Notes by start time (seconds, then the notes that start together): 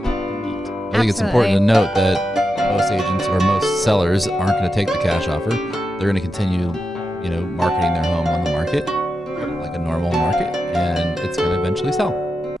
0.03 G2 B3 D4 F4
0.44 D4
0.65 G2
1.30 G2
1.70 F4
1.74 B4 G5
1.93 G2 B4 G5
2.15 B4 G5
2.33 D4 D5 F5
2.55 D2 F#3 C4 F#4 D5 F5
2.78 D5 F5
2.98 C4 F#4 D5
3.19 D2 F#4 D5
3.40 F#4 D5
3.62 A4
3.82 D2
4.23 F#4
4.44 D2 F5
4.85 C4 D5
5.07 A2 A3 C#4 G4 C5
5.49 C#4 G4
5.70 A2 A4
6.34 A2
6.74 G4
6.95 A2
7.37 C#4
7.59 D2 F#3 C4 F#4 A5
7.82 F5
8.00 C4 D5
8.23 D2 F5
8.46 D5
8.67 C5
8.86 D2 F#4
9.26 C4
9.48 D2
9.89 C4
10.10 D2 F#3 C4 F#4 A5
10.33 F5
10.53 C4 D5
10.74 D2 F5
10.96 D5
11.17 C5
11.37 D2 A4
11.78 F#4
12.02 D2
12.44 C4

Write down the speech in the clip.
the meat. I think it's important to note that most agents or most sellers aren't going to take the cash offer. They're going to continue you know, marketing their home on the market. Yep. Like a normal market, and it's going to eventually sell.